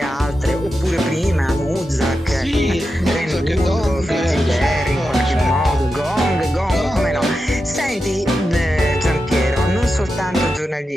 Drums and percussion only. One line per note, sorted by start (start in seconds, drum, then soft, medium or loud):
0.20 kick loud
0.20 closed hi-hat medium
0.45 kick loud
0.45 closed hi-hat medium
0.71 closed hi-hat medium
0.84 snare soft
0.84 closed hi-hat soft
0.98 snare loud
0.98 closed hi-hat medium
1.23 kick medium
1.23 closed hi-hat medium
1.49 kick medium
1.49 closed hi-hat medium
1.75 closed hi-hat medium
2.01 snare medium
2.01 closed hi-hat medium
2.27 kick medium
2.27 open hi-hat medium
2.53 kick medium
2.53 closed hi-hat medium
2.80 snare soft
2.80 closed hi-hat medium
3.06 snare loud
3.06 closed hi-hat medium
3.30 closed hi-hat medium
3.57 kick medium
3.57 closed hi-hat medium
3.83 kick medium
3.83 closed hi-hat medium
4.36 snare medium
4.49 snare medium
4.61 kick loud
4.61 crash medium
4.87 kick medium
4.87 closed hi-hat medium
5.14 snare loud
5.14 closed hi-hat medium
5.39 kick medium
5.39 closed hi-hat medium
5.65 kick loud
5.65 closed hi-hat medium
5.78 closed hi-hat soft
5.91 closed hi-hat medium
6.04 closed hi-hat soft
6.17 snare loud
6.17 closed hi-hat medium
6.43 closed hi-hat medium
6.70 kick loud
6.70 closed hi-hat medium
6.96 kick medium
6.96 closed hi-hat medium
7.22 snare loud
7.22 closed hi-hat medium
7.48 kick medium
7.48 closed hi-hat medium
7.75 closed hi-hat medium
7.88 closed hi-hat soft
8.01 closed hi-hat medium
8.27 snare loud
8.27 closed hi-hat medium
8.53 kick medium
8.53 closed hi-hat medium
8.79 kick loud
8.79 closed hi-hat medium
9.04 kick medium
9.04 snare soft
9.04 closed hi-hat medium
9.31 snare loud
9.31 closed hi-hat medium
9.56 kick medium
9.56 closed hi-hat medium
9.83 kick loud
9.83 closed hi-hat medium
10.09 closed hi-hat medium
10.35 snare loud
10.35 closed hi-hat medium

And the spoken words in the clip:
altre, oppure prima Muzak, Sì, Muzak e Renudo, Gong, Frigidaire in certo, qualche certo. modo, Gong, Gong, Gong. come no. Senti eh, Giampiero, non soltanto giornali